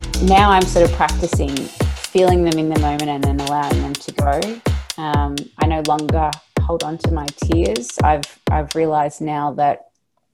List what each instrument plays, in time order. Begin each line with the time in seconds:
Already playing: analog synth bass E1, ambient pad E4 B4 A5
0.04 closed hi-hat
0.14 analog synth bass B1, closed hi-hat, shaker, maracas
0.27 closed hi-hat, maracas
0.37 analog synth bass B1, kick, maracas, shaker
0.52 closed hi-hat
0.61 analog synth bass E1, snare, closed hi-hat, maracas, shaker
0.76 maracas
0.85 kick, snare, shaker, maracas
1.09 analog synth bass B1, closed hi-hat, maracas, shaker
1.23 maracas
1.33 kick, shaker
1.47 snare
1.56 snare, closed hi-hat, open hi-hat
1.80 kick, snare, shaker
1.94 snare
2.04 closed hi-hat, shaker
2.18 closed hi-hat
2.28 kick, shaker
2.52 closed hi-hat, shaker
2.75 kick, snare, shaker
2.99 closed hi-hat, shaker
3.23 kick, shaker
3.37 snare
3.46 closed hi-hat, shaker
3.61 snare
3.71 kick, snare, shaker
3.95 closed hi-hat, shaker
4.08 closed hi-hat
4.19 kick, shaker
4.32 closed hi-hat
4.42 snare, closed hi-hat, shaker
4.66 kick, snare, shaker
4.90 closed hi-hat, shaker
5.14 kick
5.38 closed hi-hat
5.61 kick
5.85 closed hi-hat
5.99 closed hi-hat
6.09 kick
6.33 closed hi-hat
6.57 kick
6.80 closed hi-hat
7.04 kick
7.28 closed hi-hat
7.42 kick
7.52 kick
7.66 closed hi-hat
7.76 closed hi-hat
7.89 closed hi-hat
7.99 kick
8.23 closed hi-hat
8.47 kick
8.71 closed hi-hat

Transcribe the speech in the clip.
now I'm sort of practicing feeling them in the moment and then allowing them to go um, I no longer hold on to my tears. I've I've realized now that